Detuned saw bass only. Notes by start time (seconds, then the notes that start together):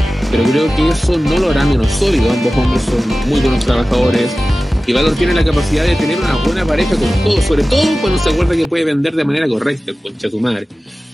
0.00 G1
0.34 G2
0.68 G1
1.03 G1
1.26 D1
1.49 G1
1.84 G1
2.19 G2
2.53 G1
2.88 G1
3.11 D1
3.34 G1
3.68 G1
4.03 G2
4.38 G1
4.72 G1
4.96 D1
5.19 G1
5.53 G1
5.87 G2
6.22 G1
6.57 G1
6.80 D1
7.03 G2
7.37 G1
7.72 G2
8.06 G1
8.41 G1